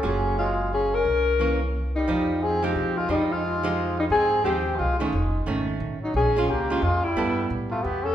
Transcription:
X:1
M:3/4
L:1/8
Q:"Swing" 1/4=177
K:Fm
V:1 name="Alto saxophone"
A2 F2 A B- | B3 z2 E- | E2 A G2 F | E F4 E |
A2 G2 F E- | E2 z3 E | A2 G2 F =E- | =E2 z F G =A |]
V:2 name="Hollow-body jazz guitar"
[_G,B,FA]4- [G,B,FA] z | z2 [=E,B,D] z3 | [F,EG]3 [F,A,EG]3 | [F,A,EG]3 [F,A,EG]3 |
z2 [F,A,EG] z2 [E,=A,D] | z2 [E,=A,^C]3 z | z [A,DF] z [A,DF] z2 | [G,=B,=A]4- [G,B,A] z |]
V:3 name="Trumpet"
D2 A,2 D D- | D3 z2 G,- | G,2 C C2 A, | G, A,4 G, |
C2 C2 A, A,- | A,2 z3 _G, | D2 B,2 A, G,- | G,2 z =A, =B, D |]
V:4 name="Upright bass" clef=bass
_G,,,6 | C,,6 | F,,4 C,2 | F,,6 |
A,,2 E,,2 C,,2 | F,,,2 ^G,,,2 =A,,,2 | B,,,2 D,,2 F,,2 | G,,2 =A,,2 =E,,2 |]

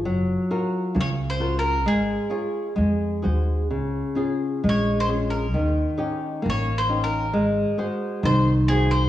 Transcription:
X:1
M:2/4
L:1/16
Q:1/4=66
K:Db
V:1 name="Mandolin"
z4 (3d2 c2 B2 | A6 z2 | z4 (3d2 c2 B2- | B z3 (3d2 c2 B2- |
B z3 c z A c |]
V:2 name="Nylon-string guitar"
G,2 [FGB]2 D,2 [FGB]2 | A,2 [FAd]2 A,2 [GAc]2 | D,2 [DFA]2 A,2 [DFA]2 | E,2 [DE=G]2 B,2 [DEG]2 |
A,2 [GAc]2 E,2 [GAc]2 |]
V:3 name="Upright bass" clef=bass
G,,,2 z2 D,,4 | A,,,2 z2 F,,2 E,,2 | D,,2 z2 B,,,4 | E,,2 z2 =A,,,4 |
A,,,2 z2 C,,4 |]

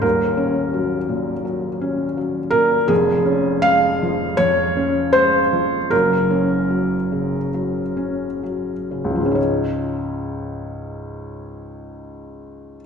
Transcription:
X:1
M:4/4
L:1/8
Q:1/4=77
K:Db
V:1 name="Felt piano"
B6 z B | A2 f2 d2 c2 | B6 z2 | [D,,A,,F,A,DEd]8 |]
V:2 name="Felt piano" clef=bass
[E,,,E,,] D G, B,, G, D G, B,, | [F,,,F,,] D A, F, F,, D A, F, | [G,,,G,,] D G, D, G, D G, D, | z8 |]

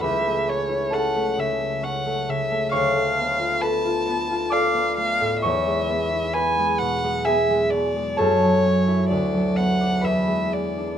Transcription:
X:1
M:3/4
L:1/16
Q:1/4=66
K:A
V:1 name="Violin"
e2 c2 f2 e2 f2 e2 | =f4 a4 f2 f2 | e4 g2 f2 e2 d2 | c4 d2 f2 e2 d2 |]
V:2 name="Harp"
[ABcabc']4 [Aa]8 | [cc']4 [Bb]4 [dd']4 | [cc']4 [Bb]4 [Gg]4 | [Aa]8 [Bb]4 |]
V:3 name="Harp"
[C,,A,CE] A, C E C A, C, A, C A, C, A, | D,, A, B, =F A F B, F A B, A, A,, | E,, G, B, E B, G, B,, G, B, G, B,, G, | F,, F, C E D,, F, B, D E,, G, B, D |]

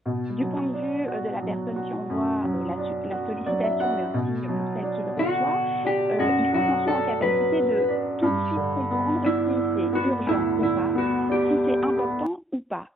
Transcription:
X:1
M:6/8
L:1/16
Q:3/8=59
K:Bm
V:1 name="Electric slide guitar"
z12 | z12 | z6 F4 G2 | F2 F2 A2 B4 z2 |
z6 E4 F2 | E2 E2 F2 G4 z2 |]
V:2 name="Upright piano"
z12 | z8 d e f2 | z12 | z12 |
z12 | z12 |]
V:3 name="Upright piano" clef=bass
B,,2 F,2 D2 F2 F,2 F2 | F,,2 F,2 D2 F2 F,2 F2 | B,,2 F,2 D2 D,4 D2 | F,,2 F,2 D2 F,4 D2 |
G,,2 D,2 B,2 D4 B,2 | D,,2 D,2 B,2 D4 B,2 |]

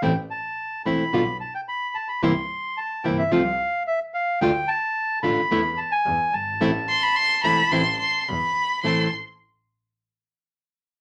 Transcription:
X:1
M:4/4
L:1/16
Q:1/4=109
K:Am
V:1 name="Violin"
z16 | z16 | z16 | z2 c' b c'2 b2 c'2 c'3/2 c'/2 b4 |
c'2 z12 z2 |]
V:2 name="Bandoneon"
g2 a4 b4 a g b2 a b | c'4 a2 g e f4 e2 f2 | g2 a4 b4 a ^g3 a2- | a12 z4 |
a2 z12 z2 |]
V:3 name="Nylon-string guitar"
[E,A,CE]2 z4 [E,A,CE]2 [B,,D,G,B,F]2 z6 | [C,E,_B,CE]2 z4 [C,E,B,CE]2 [C,F,A,CF]2 z6 | [D,A,DF]2 z4 [D,A,DF]2 [D,A,B,E]2 z6 | [E,A,CE]2 z4 [E,A,CE]2 [E,A,CE]2 z6 |
[A,,E,A,CE]2 z12 z2 |]
V:4 name="Double bass" clef=bass
A,,,2 z4 E,,,2 B,,,2 z6 | C,,2 z4 G,,,2 C,,2 z6 | D,,2 z4 A,,,2 E,,2 z2 E,,2 G,,,2 | A,,,2 z4 E,,,2 A,,,2 z2 E,,2 z2 |
A,,,2 z12 z2 |]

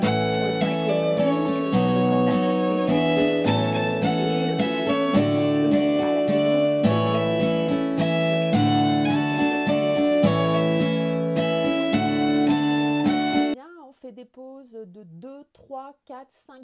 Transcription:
X:1
M:3/4
L:1/16
Q:1/4=106
K:A
V:1 name="Fiddle"
f4 e2 d2 c4- | c8 e4 | a2 a2 f4 e2 c2 | d4 d4 d4 |
c2 e4 z2 e4 | f3- f/2 g/2 a4 d4 | c2 e4 z2 e4 | f4 a4 f4 |]
V:2 name="Steel-string acoustic guitar"
[A,,E,A,CA]4 [E,A,CA]4 [E,A,CA]2 [A,CA]2 | [B,,F,B,^DF]4 [F,B,DF]4 [E,B,=DG]2 [E,B,DG]2 | [A,,E,A,CA]4 [E,A,CA]4 [E,A,CA]2 [A,CA]2 | [A,,D,A,DF]4 [D,A,DF]2 [A,DF]2 [D,A,DF]4 |
[A,,E,A,CE]4 [E,A,CE]2 [A,CE]2 [E,A,CE]4 | [A,,D,A,DF]4 [D,A,DF]2 [A,DF]2 [D,A,DF]2 [A,DF]2 | [A,,E,A,CE]4 [E,A,CE]4 [E,A,CE]2 [A,CE]2 | [A,,D,A,DF]4 [D,A,DF]4 [D,A,DF]2 [A,DF]2 |]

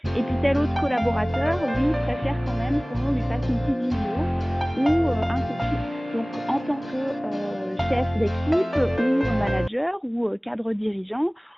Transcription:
X:1
M:4/4
L:1/16
Q:1/4=124
K:F
V:1 name="Grand piano"
z6 g2 f3 f d2 c2 | d12 z4 | z6 g2 f3 f3 f2- | f6 z8 z2 |
f6 e2 d2 c2 c2 c2 |]
V:2 name="Twelve-string acoustic guitar"
[F,,C,F,A,CF]4 [F,,C,F,A,CF]2 [F,A,CF]2 [F,A,CF]2 [F,A,CF]2 [F,,C,F,A,CF]2 [B,,F,CDF]2- | [B,,F,CDF]4 [B,,F,CDF]2 [CDF]2 [F,CDF]2 [CDF]2 [B,,F,CDF]4 | [F,,C,F,A,CF]4 [F,,C,F,A,CF]2 [F,A,CF]2 [F,A,CF]2 [F,A,CF]2 [F,,C,F,A,CF]2 [B,,F,CDF]2- | [B,,F,CDF]4 [B,,F,CDF]2 [CDF]2 [F,CDF]2 [CDF]2 [B,,F,CDF]4 |
[F,,C,F,A,CF]2 [F,A,CF]2 [F,,C,F,A,CF]2 [F,A,CF]2 [F,A,CF]4 [F,,C,F,A,CF]2 [CDF]2 |]
V:3 name="Overdriven electric guitar"
[F,,C,F,A,CF]12- [F,,C,F,A,CF]2 [B,,D,B,DF]2- | [B,,D,B,DF]12- [B,,D,B,DF]2 z2 | [F,,C,F,A,CF]12- [F,,C,F,A,CF]2 [B,,D,B,DF]2- | [B,,D,B,DF]12- [B,,D,B,DF]2 z2 |
F,,4 C2 F2 C2 F,2 A,2 B,,2 |]
V:4 name="Picked electric bass" clef=bass
F,,, z F,,,6 F,,,6 B,,,2- | B,,,2 B,,,6 B,,,8 | F,,, z F,,,6 F,,,6 B,,,2 | z16 |
F,,,8 F,,,2 z2 A,,,2 B,,,2 |]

